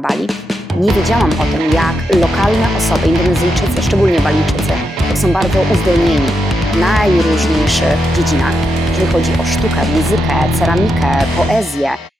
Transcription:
0.09 snare
0.29 snare
0.50 snare
0.70 mid tom
0.90 fingered electric bass E1, overdriven electric guitar E2 B2 E3, kick, crash
1.20 fingered electric bass E1, overdriven electric guitar E2 B2, kick
1.31 fingered electric bass E1, overdriven electric guitar E2 B2, snare, crash
1.41 fingered electric bass D2, overdriven electric guitar D3 A3, kick
1.49 muted distorted electric guitar stroke, muted overdriven electric guitar stroke, muted fingered electric bass stroke
1.71 fingered electric bass C2, overdriven electric guitar C3 G3, kick, crash
1.82 fingered electric bass E1, overdriven electric guitar E2 B2, kick, snare
2.12 fingered electric bass E1, overdriven electric guitar E2 B2, snare, crash
2.22 fingered electric bass E1, overdriven electric guitar E2 B2 E3, kick
2.43 fingered electric bass F#1, overdriven electric guitar F#2 C#3 F#3, kick
2.54 kick, crash
2.64 fingered electric bass A1, overdriven electric guitar A2 E3 A3, kick
2.94 fingered electric bass E1, overdriven electric guitar E2 B2, snare, crash
3.05 fingered electric bass E1, overdriven electric guitar E2 B2, kick
3.15 fingered electric bass A1, overdriven electric guitar A2 E3, kick
3.26 fingered electric bass E1, overdriven electric guitar E2 B2, kick
3.36 fingered electric bass E1, overdriven electric guitar E2 B2 E3, kick, crash
3.56 fingered electric bass G1, overdriven electric guitar G2 D3, kick
3.66 fingered electric bass E1, overdriven electric guitar E2 B2, kick
3.76 fingered electric bass E1, overdriven electric guitar E2 B2, snare, crash
3.87 fingered electric bass E1, overdriven electric guitar E2 B2, kick
4.18 fingered electric bass G1, overdriven electric guitar G2 D3 G3, kick, crash
4.49 fingered electric bass G1, overdriven electric guitar G2 D3, kick
4.58 fingered electric bass G1, overdriven electric guitar G2 D3, snare, crash
4.69 fingered electric bass E1, overdriven electric guitar E2 B2, kick
4.79 muted distorted electric guitar stroke, muted fingered electric bass stroke, muted overdriven electric guitar stroke
4.97 fingered electric bass D2, distorted electric guitar D3 A3, kick, crash
5.02 overdriven electric guitar D3 A3
5.10 fingered electric bass G1, overdriven electric guitar G2 D3, kick
5.42 fingered electric bass G1, overdriven electric guitar G2 D3, snare, crash
5.53 fingered electric bass G1, overdriven electric guitar G2 D3 G3, kick
5.74 fingered electric bass A1, overdriven electric guitar A2 E3, kick
5.85 fingered electric bass A1, overdriven electric guitar A2 E3, kick, crash
5.96 fingered electric bass G1, overdriven electric guitar G2 D3, kick
6.07 fingered electric bass D2, overdriven electric guitar D3 A3, kick
6.17 fingered electric bass G1, overdriven electric guitar G2 D3 G3, kick
6.28 snare, crash
6.51 fingered electric bass A1, overdriven electric guitar A2 E3, kick
6.61 fingered electric bass G1, overdriven electric guitar G2 D3, kick
6.72 fingered electric bass A1, overdriven electric guitar A2 E3 A3, kick, crash
6.85 snare
6.95 fingered electric bass D2, overdriven electric guitar D3 A3, kick
7.06 fingered electric bass D2, overdriven electric guitar D3 A3
7.19 fingered electric bass D2, overdriven electric guitar D3 A3 D4, snare
7.32 snare
7.43 snare
7.53 fingered electric bass A1, overdriven electric guitar A2 E3, snare
7.64 fingered electric bass E1, overdriven electric guitar E2 B2, kick, crash
7.69 overdriven electric guitar E3
7.91 kick, crash
8.04 crash
8.15 kick, crash
8.27 crash
8.39 kick, crash
8.52 crash
8.63 kick, crash
8.76 crash
8.87 kick, crash
9.00 crash
9.11 kick, crash
9.23 crash
9.34 kick, crash
9.47 crash
9.58 kick, crash
9.71 crash
9.83 snare
9.95 snare
10.06 high tom
10.18 high tom
10.30 high tom
10.42 mid tom
10.54 mid tom
10.65 mid tom
10.77 mid tom
10.89 mid tom
11.02 floor tom
11.14 floor tom
11.19 fingered electric bass E1, overdriven electric guitar E2 B2 E3, kick, snare, crash

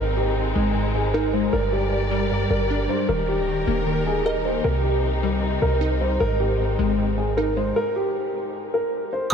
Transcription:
Already playing: 808-style bass G#1, synth pluck G#2, string section G#3 C4 D#4, grand piano A#4
0.17 synth pluck G#2, grand piano G4
0.36 synth pluck G#2
0.55 808-style bass G#1, synth pluck G#3
0.75 synth pluck G#2
0.94 synth pluck G#2, grand piano G#4
1.14 synth pluck D#4, grand piano A#4
1.33 synth pluck G#3, grand piano C5
1.52 808-style bass G1, synth pluck G2, string section G3 G4 A#4 D5, grand piano A#4
1.72 synth pluck G2, grand piano G4
1.92 synth pluck G2
2.11 synth pluck G3
2.31 synth pluck G2
2.50 808-style bass G1, synth pluck G2, grand piano A#4
2.70 synth pluck D4
2.89 synth pluck G3, grand piano C5
3.09 808-style bass D#1, string section D#3 D#4 A#4, synth pluck D#3, grand piano A#4
3.28 synth pluck D#3, grand piano G4
3.47 synth pluck D#3
3.67 808-style bass D#1, synth pluck A#3
3.86 synth pluck D#3
4.06 synth pluck D#3, grand piano G#4
4.26 grand piano A#4, synth pluck D#5
4.45 synth pluck A#3, grand piano C5
4.64 808-style bass C2, synth pluck C3, string section C3 C4, grand piano A#4
4.84 synth pluck C3, grand piano G4
5.04 synth pluck C3
5.23 synth pluck G3
5.43 synth pluck C3
5.62 808-style bass C2, synth pluck C3, grand piano A#4
5.81 synth pluck D#4
6.01 synth pluck G3, grand piano C5
6.20 808-style bass G#1, synth pluck G#2, string section G#3 C4, grand piano A#4
6.40 synth pluck G#2, grand piano G4
6.60 synth pluck G#2
6.79 808-style bass G#1, synth pluck G#3
6.98 synth pluck G#2
7.18 synth pluck G#2, grand piano G#4
7.37 synth pluck D#4, grand piano A#4
7.57 synth pluck G#3, grand piano C5
7.76 grand piano A#4
7.96 grand piano G4
8.74 grand piano A#4
9.13 grand piano C5

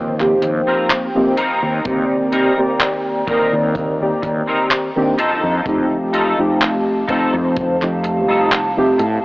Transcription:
Already playing: fretless electric bass D#2, synth keys F3 A#3 C4 D#4 C5, ambient pad C5 F5 G5
0.19 synth keys F3 A#3 C4 D#4 G4, clap
0.42 fretless electric bass D#2, muted clean electric guitar stroke, closed hi-hat
0.67 clean electric guitar C4 F4 A#4
0.90 clap, closed hi-hat
1.14 synth keys F3 A#3 C4 D#4 G4
1.37 clean electric guitar C4 D#4 A#4, ambient pad A#5, closed hi-hat
1.63 fretless electric bass D#2
1.84 fretless electric bass D#2, synth keys D#3 A#3 C4 G4 D5, kick, closed hi-hat
2.32 clean electric guitar C4 D#4 A#4, closed hi-hat
2.57 synth keys D#3 A#3 C4 G4 D5
2.80 clap, closed hi-hat
3.27 synth keys D#3 A#3 C4 A#4 D5, clean electric guitar C4 D#4 A#4, kick, closed hi-hat
3.53 fretless electric bass D#2
3.75 kick, closed hi-hat
4.01 synth keys D#3 A#3 C4 G4 D5
4.23 fretless electric bass D#2, muted clean electric guitar stroke, kick, closed hi-hat
4.47 clean electric guitar C4 D#4 A#4
4.71 clap, closed hi-hat
4.96 synth keys D#3 A#3 C4 D4 G4
5.18 clean electric guitar D#4 F4 A4, ambient pad F5 A5, closed hi-hat
5.43 fretless electric bass F2
5.65 fretless electric bass F2, synth keys F3 A3 C4 D#4 G4, kick, closed hi-hat
6.13 clean electric guitar D#4 F4 A4, closed hi-hat
6.38 synth keys F3 A3 C4 D#4 G4
6.61 clap, closed hi-hat
7.08 synth keys F3 A3 C4 D#4 C5, clean electric guitar D#4 F4 A4, kick, closed hi-hat
7.34 fretless electric bass F2
7.56 kick, closed hi-hat
7.81 synth keys F3 A3 C4 D#4 G4, clap
8.04 muted clean electric guitar stroke, closed hi-hat
8.28 fretless electric bass C2, clean electric guitar D#4 F4 A4
8.52 clap, closed hi-hat
8.77 synth keys F3 A3 C4 D#4 G4
8.98 fretless electric bass A2, muted clean electric guitar stroke, closed hi-hat

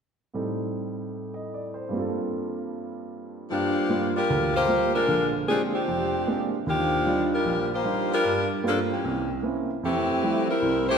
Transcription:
0.34 grand piano A2 G3 C4 D#4 A4
1.34 grand piano D#5
1.54 grand piano D5
1.74 grand piano C5
1.89 grand piano G2 G3
1.93 grand piano A#3 C4 F4
1.99 grand piano A4
3.50 grand piano G2, saxophone section F3 A#3 D4 G4
3.89 grand piano G3 A#3 F4
4.15 saxophone section G3 D4 F4 A#4
4.30 grand piano D2
4.55 saxophone section A#3 F4 G4 C5
4.68 grand piano G3 A#3 F4
4.94 saxophone section G#3 D4 F4 A#4
5.08 grand piano A#1 D3
5.48 saxophone section F3 C4 D4 G#4, grand piano G#3 A#3 C4 D4 G4
5.73 saxophone section F3 C4 D4 G4
5.88 grand piano F1
6.27 grand piano G#3 A#3 C4 D4 G4
6.66 grand piano D#2, saxophone section F3 A#3 D4 G4
7.06 grand piano G3 D4 D#4 F4
7.33 saxophone section G3 D4 F4 A#4
7.45 grand piano A#1
7.73 saxophone section A#3 F4 G4 C5
7.84 grand piano G3 D4 D#4 F4
8.13 saxophone section G3 D4 F4 A#4
8.24 grand piano G2
8.63 saxophone section F3 A#3 D4, grand piano G3 A#3 F4
8.67 saxophone section A4
8.91 saxophone section E3 A#3 C#4 G4
9.05 grand piano C2
9.43 grand piano A#3 C4 C#4 E4
9.83 grand piano F2, saxophone section E3 A3 C4 G4
10.22 grand piano F3 G3 A3 E4
10.49 saxophone section G3 C4 E4 A#4
10.62 grand piano C2
10.89 saxophone section A3 E4 G4 C5

